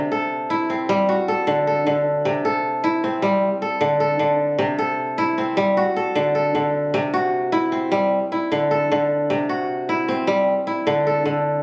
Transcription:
kora
Already playing: C3 C4 F#4 A4
0.12 A4
0.50 E4
0.70 C4
0.89 G3
1.09 F#4
1.28 A4
1.47 D3
1.67 A4
1.87 D3
2.25 C3
2.45 A4
2.84 E4
3.04 C4
3.22 G3
3.62 A4
3.81 D3
4.00 A4
4.19 D3
4.59 C3
4.79 A4
5.18 E4
5.38 C4
5.57 G3
5.77 F#4
5.96 A4
6.15 D3
6.35 A4
6.55 D3
6.94 C3
7.14 F#4
7.52 E4
7.72 C4
7.92 G3
8.32 E4
8.52 D3
8.71 A4
8.92 D3
9.30 C3
9.49 F#4
9.89 E4
10.08 C4
10.27 G3
10.67 E4
10.87 D3
11.07 A4
11.25 D3

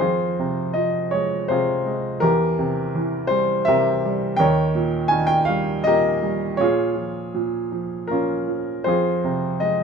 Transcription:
grand piano
0.00 F2 F4 G#4 C5
0.39 C3
0.73 F3 D#5
1.11 G#3 C#5
1.48 C3 F4 G#4 C5
1.86 G#3
2.20 E2 G4 A#4
2.59 C3
2.95 E3
3.27 G3 C5
3.65 C3 G4 A#4 E5
4.05 G3
4.37 D#2 A#4 C#5 G5
4.75 A#2
5.08 D#3 G#5
5.27 G5
5.45 G3 F5
5.84 A#2 G4 A#4 D#5
6.22 G3
6.57 A#2 F4 C#5
6.61 G#4
6.95 F3
7.34 A#2
7.72 F3
8.07 A#2 F4 A#4
8.12 C#4
8.48 F3
8.84 F2 F4 C5
8.88 G#4
9.24 C3
9.60 G#3 D#5

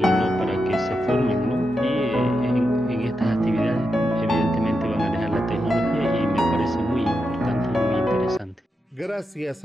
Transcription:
grand piano
Already playing: B1 B2 F#3 E4 F#4 A4 B4
0.04 F#2 F#3 F#5
0.21 F#3
0.39 E4
0.56 F#4
0.73 F#3 E5
0.92 F#4
1.08 B1 B2 G#4 D#5
1.27 G#3
1.45 B3
1.60 G#3
1.77 B3 C#5
1.95 G#3
2.13 B1 B2 B4
2.32 G#3
2.49 B3
2.69 G#3
2.85 B3
3.03 G#3
3.21 A1 A2
3.40 E3
3.57 C#4 D#5
3.76 E4
3.93 E3 C#5
4.11 E4
4.28 E2 E3 A5
4.46 E3
4.64 C#4
4.81 E4
4.97 E3 G#5
5.15 E4
5.33 A#1 A#2
5.50 E3
5.67 A#3 E5
5.84 C#4
6.01 E3 C#5
6.19 C#4
6.38 E2 E3 A#5
6.56 E3
6.72 A#3
6.90 C#4
7.06 E3 G#5
7.23 C#4
7.41 B1 B2
7.58 F#3
7.75 E4 C#5
7.93 F#4
8.07 B4
8.11 F#3
8.28 F#4

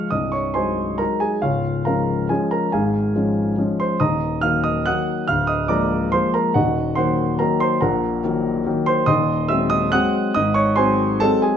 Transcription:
grand piano
Already playing: F6
0.11 C1 C2 D#5 D#6
0.32 C#5 C#6
0.54 F#3 G#3 D#4 C5 G#5 C6
0.98 F#3 G#3 D#4 A#4 A#5
1.20 G#4 G#5
1.42 C#1 C#2 F4 C#5 F5
1.85 F3 G#3 C#4 A#4 F5 A#5
2.29 F3 G#3 C#4 G#4 G#5
2.51 A#4 A#5
2.72 G#1 G#2 G#4 F5 G#5
3.15 F3 G#3 C#4
3.58 F3 G#3 C#4
3.80 C5 C6
4.00 D#1 D#2 D#5 A#5 D#6
4.41 D#3 F#3 A#3 F5 F6
4.64 D#5 D#6
4.86 D#3 F#3 A#3 F#5 D#6 F#6
5.28 D1 D2 F5 F6
5.47 D#5 D#6
5.68 F3 G#3 A#3 D5 A#5 D6
6.12 F3 G#3 A#3 C5 C6
6.34 A#4 A#5
6.54 D#1 D#2 F#4 D#5 F#5
6.95 D#3 F#3 A#3 C5 F#5 C6
7.39 D#3 F#3 A#3 A#4 A#5
7.60 C5 C6
7.81 A#1 A#2 A#4 F#5 A#5
8.24 D#3 F#3 A#3
8.66 D#3 F#3 A#3
8.86 C5 C6
9.06 D#1 D#2 D#5 C6 D#6
9.48 F#3 G#3 C4 E5 E6
9.70 D#5 D#6
9.92 F#3 G#3 C4 F#5 D#6 F#6
10.35 G#1 G#2 D#5 D#6
10.54 C#5 C#6
10.76 F#3 G#3 C4 C5 G#5 C6
11.20 F#3 G#3 C4 A4 A5
11.42 G#4 G#5

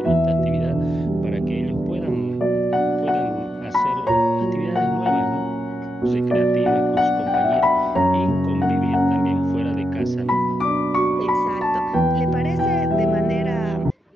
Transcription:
grand piano
0.05 E2 E5
0.37 B2
0.72 D3
1.06 G3
1.40 B3
1.74 D3
2.07 B2
2.41 F#3 D5
2.73 D4 F#5
3.08 F#4 F#5
3.74 B5
4.07 A#2 C#5 A#5
4.41 F#3
4.74 A#3 F#5
5.06 C#4 F#5
6.02 B2
6.31 F#3 D5
6.63 D4 F#5
6.97 F#4 F#5
7.27 G5
7.34 F#5
7.43 E5
7.52 F#5
7.63 B5
7.95 F#2 C#5 A#5
8.28 C#3
8.62 A#3 F#5
8.93 C#4 F#5
9.99 B2
10.29 F#3 B5
10.60 D6
10.65 D4
10.94 F#4 C#6
11.28 B5
11.61 A5
11.93 E2 B4 G5
12.26 B2
12.57 E3 G5
12.91 G3 E5
13.85 C#2

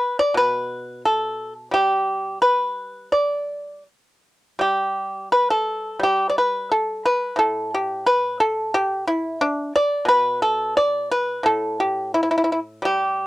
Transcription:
pipa
Already playing: B4
0.19 D5
0.34 B2 B4
1.05 A4
1.71 G3 G4
2.42 B4
3.12 D5
4.59 G3 G4
5.32 B4
5.50 A4
5.99 G3 G4
6.29 D5
6.38 B4
6.71 A4
7.05 B4
7.36 A2 A4
7.74 G4
8.06 B4
8.40 A4
8.74 G4
9.07 E4
9.41 D4
9.76 D5
10.05 B2 B4
10.42 A4
10.77 D5
11.11 B4
11.43 A2 A4
11.80 G4
12.14 E4
12.23 E4
12.31 E4
12.38 E4
12.44 E4
12.52 E4
12.82 G3 G4

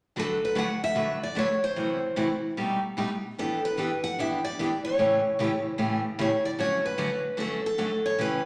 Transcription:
steel-string acoustic guitar
0.16 D3 F#3 A3 D4 F#4 A4 B4
0.45 B4
0.55 D3 F#3 A3 D4 F#4 B4 F#5
0.84 E5
0.95 D3 F#3 A3 D4 F#4 B4
1.23 D5
1.35 D3 F#3 A3 D4 F#4 B4 C#5
1.64 C5
1.76 F#2 C3 E3 A3 E4 F#4
2.16 F#2 C3 E3 A3 E4 F#4
2.57 B2 G3 A3 D#4 G4
2.97 B2 G3 A3 D#4 G4
3.38 E3 B3 D4 G4 A4
3.65 B4
3.77 E3 B3 D4 G4
4.04 F#5
4.18 E3 B3 D4 G4 E5
4.45 D5
4.59 E3 B3 D4 G4
4.85 C#5
4.98 A2 C#3 E3 A3 C#4 G4
5.39 A2 C#3 E3 A3 C#4 G4
5.73 B4
5.78 A2 C#3 E3 A3 C#4 G4
6.19 A2 C#3 E3 A3 C#4 G4 C#5
6.45 D5
6.58 D3 F#3 A3 C#4 F#4 C#5
6.86 B4
6.98 D3 F#3 A3 C#4 F#4
7.37 D3 F#3 A3 C#4 F#4 A4
7.66 A4
7.78 D3 F#3 A3 C#4 F#4
8.06 C#5
8.18 C#3 E3 A3 C#4 G4 B4

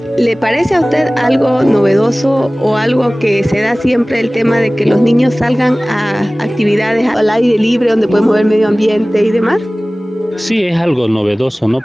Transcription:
fm electric piano
Already playing: B2 B3 D4 A4 C#5
0.42 A5
0.81 B2 B3 C#4 A4 B4 F#5
0.89 D4
1.06 F#5
1.23 E5
1.61 C#3 C#4 E4
1.65 G#4 B4
4.46 C#3 C#4 E4 G#4 B4
4.85 D3 D4 E4
4.89 F#4 B4
8.09 F#3 C#4 E4
8.14 G#4 A4

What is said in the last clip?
¿Le parece a usted algo novedoso o algo que se da siempre el tema de que los niños salgan a actividades al aire libre donde podemos ver medio ambiente y demás? Sí, es algo novedoso, ¿no?